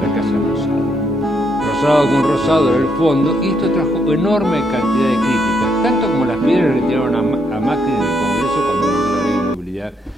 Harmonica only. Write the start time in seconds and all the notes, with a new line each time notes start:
1.23 G#4
1.61 B4
2.23 C#5
4.43 A4
4.83 C#5
5.24 B4
5.65 A4
7.62 G#4
8.03 B4
8.42 C#5
8.82 D5
9.23 C#5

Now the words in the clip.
la Casa Rosada. Rosado con rosado era el fondo, y esto trajo enorme cantidad de críticas, tanto como las piedras que tiraron a, Ma- a Macri en el Congreso cuando mandó la ley de movilidad